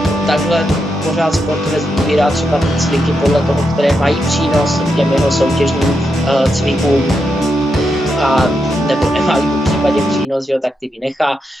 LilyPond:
<<
  \new Staff \with { instrumentName = "Cello" } { \time 4/4 \key e \minor \tempo 4 = 94 d'4. r2 r8 | r4 a4 b8 d'4 e'8~ | e'4. r4. d'4 | fis'8 e'4 d'4. d'4 | }
  \new Staff \with { instrumentName = "Distorted electric guitar" } { \time 4/4 \key e \minor <g b d' g'>8 <g b d' g'>8 <g b d' g'>16 <b d' g'>8. r16 <b d' g'>16 <g b d' g'>8 <g b d' g'>16 <b d' g'>16 <e b e' g'>16 <b e' g'>16 | <e b e' g'>8 <e b e' g'>8 <e b e' g'>16 <b e' g'>8. r16 <b e' g'>16 <e b e' g'>8 <e b e' g'>16 <b e' g'>16 <e b e' g'>16 <b e' g'>16 | <e b e' g'>8 <e b e' g'>8 <e b e' g'>16 <b e' g'>8. r16 <b e' g'>16 <e b e' g'>8 <e b e' g'>16 <b e' g'>16 <d a d' fis'>16 <a d' fis'>16 | <d a d' fis'>8 <d a d' fis'>8 <d a d' fis'>16 <a d' fis'>8. r16 <a d' fis'>16 <d a d' fis'>8 <d a d' fis'>16 <a d' fis'>16 <d a d' fis'>16 <a d' fis'>16 | }
  \new Staff \with { instrumentName = "Overdriven electric guitar" } { \time 4/4 \key e \minor <g, d g b d'>16 <g b d'>8 <g b d'>16 <g, d g b d'>8 <d g b d'>16 <g b d'>8 <g b d'>16 <d g b d'>16 <g b d'>16 <g, d g b d'>8 <e g b e'>16 <g b e'>16 | <e g b e'>16 <g b e'>8 <g b e'>16 <e g b e'>8 <e g b e'>16 <g b e'>8 <g b e'>16 <e g b e'>16 <g b e'>16 <e g b e'>8 <e g b e'>16 <g b e'>16 | <e g b e'>16 <g b e'>8 <g b e'>16 <e g b e'>8 <e g b e'>16 <g b e'>8 <g b e'>16 <e g b e'>16 <g b e'>16 <e g b e'>8 <d a d' fis'>16 <a d' fis'>16 | <d a d' fis'>16 <a d' fis'>8 <a d' fis'>16 <d a d' fis'>8 <d a d' fis'>16 <a d' fis'>8 <a d' fis'>16 <d a d' fis'>16 <a d' fis'>16 <d a d' fis'>8 <d a d' fis'>16 <a d' fis'>16 | }
  \new Staff \with { instrumentName = "Picked electric bass" } { \clef bass \time 4/4 \key e \minor g,,8 g,,8 g,,4 g,,8 g,,8 fis,,8 e,,8 | e,,8 e,,8 e,,4 e,,8 e,,8 e,,8 a,,8 | e,,8 e,,8 e,,4 e,,8 e,,8 c,8 d,8 | d,8 d,8 d,4 d,8 d,8 d,8 g,8 | }
  \new DrumStaff \with { instrumentName = "Drums" } \drummode { \time 4/4 <hh bd>16 sn16 hh8 <hh bd sn>8 hh8 <hh bd>8 hh8 <hh bd sn>8 hh8 | <cymc bd>16 sn16 hh8 <hh bd sn>8 hh8 <hh bd>8 hh8 <hh bd sn>8 hh8 | <hh bd>8 hh8 <hh bd sn>8 hh8 <hh bd>8 hh8 <hh bd sn>8 hh8 | <cymc bd>16 sn16 hh8 <hh bd sn>8 hh8 <hh bd>8 hh8 <hh bd sn>8 hh8 | }
>>